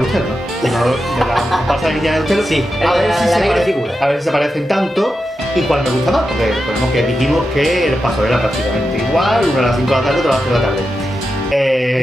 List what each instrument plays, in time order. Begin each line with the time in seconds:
0.03 upright bass F1, twelve-string acoustic guitar F3 C4 F4 G4, electric slide guitar C5
0.25 upright bass F1, twelve-string acoustic guitar C4 F4 G4
0.48 upright bass F1, twelve-string acoustic guitar F3 C4 F4 G4, electric slide guitar A#4, tambourine
0.71 upright bass F1, twelve-string acoustic guitar C4 F4 G4
0.93 upright bass F1, overdriven electric guitar F4, electric slide guitar C5
1.15 upright bass F1, twelve-string acoustic guitar C4 F4 G4
1.38 upright bass F1, twelve-string acoustic guitar F3 C4 F4 G4, electric slide guitar A#4, tambourine
1.59 upright bass F1, overdriven electric guitar F4
1.82 upright bass G1, twelve-string acoustic guitar G2 D3 G3 A#3 D4 A4, electric slide guitar A#4
2.04 upright bass G1, overdriven electric guitar D3, twelve-string acoustic guitar G3 A#3 D4 A4
2.26 upright bass D2, twelve-string acoustic guitar G3 A#3 D4 A4, electric slide guitar D5, tambourine
2.50 upright bass G1, twelve-string acoustic guitar G3 A#3 D4 A4
2.72 upright bass G1, overdriven electric guitar D4, electric slide guitar D5
2.94 upright bass G1, twelve-string acoustic guitar G3 A#3 D4 A4
3.16 upright bass G1, twelve-string acoustic guitar G3 A#3 D4 A4, electric slide guitar F5, tambourine
3.39 upright bass B1, overdriven electric guitar D4
3.62 electric slide guitar E5
3.85 electric slide guitar C5
4.29 electric slide guitar C5
4.73 electric slide guitar C5
4.96 electric slide guitar E5
5.39 upright bass C2, twelve-string acoustic guitar C3 G3 C4 E4 G4, overdriven electric guitar E3, electric slide guitar E5
5.61 upright bass C2, twelve-string acoustic guitar C4 E4 G4, electric slide guitar D5
5.66 overdriven electric guitar G3
5.85 upright bass C2, twelve-string acoustic guitar C3 G3 C4 E4 G4, overdriven electric guitar E3, tambourine
6.08 upright bass C2, twelve-string acoustic guitar C4 E4 G4
6.28 upright bass C2, overdriven electric guitar C3 E3, twelve-string acoustic guitar G3 C4 E4, electric slide guitar C5
6.32 twelve-string acoustic guitar G4
6.51 overdriven electric guitar G3, twelve-string acoustic guitar C4 E4 G4, electric slide guitar C5
6.74 upright bass C2, twelve-string acoustic guitar C3 G3 C4 E4 G4, overdriven electric guitar E3, tambourine
6.95 upright bass C2, overdriven electric guitar G3 C4 G4, electric slide guitar E5
7.19 upright bass C2, twelve-string acoustic guitar C3 G3 C4 E4 G4, overdriven electric guitar E3
7.42 upright bass C2, overdriven electric guitar G3, twelve-string acoustic guitar C4 E4 G4, electric slide guitar D5
7.62 upright bass C2, twelve-string acoustic guitar C3 G3 C4 E4 G4, overdriven electric guitar E3, tambourine
7.86 upright bass C2, twelve-string acoustic guitar C4 E4 G4
8.07 upright bass C2, overdriven electric guitar C3 E3, twelve-string acoustic guitar G3 C4 E4 G4
8.31 upright bass C2, overdriven electric guitar G3, twelve-string acoustic guitar C4 E4 G4, electric slide guitar C5
8.52 upright bass C2, twelve-string acoustic guitar C3 G3 C4 E4 G4, overdriven electric guitar E3, electric slide guitar E5, tambourine
8.75 upright bass F#1, overdriven electric guitar G3 C4 G4
8.98 upright bass G1, twelve-string acoustic guitar G2 D3 G3 A#3 D4 G4, electric slide guitar E5
9.20 upright bass G1, twelve-string acoustic guitar G3 A#3 D4 G4, electric slide guitar D5
9.42 upright bass G1, twelve-string acoustic guitar G2 D3 G3 A#3 D4 G4, tambourine
9.65 upright bass G1, twelve-string acoustic guitar G3 A#3 D4 G4
9.86 upright bass G1, overdriven electric guitar G2 D3, twelve-string acoustic guitar G3 A#3 D4 G4, electric slide guitar C5
10.03 electric slide guitar A#4
10.09 twelve-string acoustic guitar G3 A#3 D4 G4, electric slide guitar C5
10.31 upright bass G1, twelve-string acoustic guitar G2 D3 G3 A#3 D4 G4, tambourine
10.54 upright bass G1, overdriven electric guitar G3 A#3 D4 G4, electric slide guitar D5
10.77 upright bass G1, twelve-string acoustic guitar G2 D3 G3 A#3 D4 G4
10.99 upright bass G1, twelve-string acoustic guitar G3 A#3 D4 G4
11.21 upright bass G1, twelve-string acoustic guitar G2 D3 G3 A#3 D4 G4, tambourine
11.44 upright bass G1, twelve-string acoustic guitar G3 A#3 D4 G4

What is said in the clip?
Bustelo, ¿no? Sino de la comparsa de niñas de Bustelo. Sí, a ver, la- si la se pare- figura. a ver si se parecen tanto y cuál me gusta más, porque recordemos que dijimos que el paso era prácticamente igual, una a las 5 de la tarde, otra a las 3 de la tarde. Eh,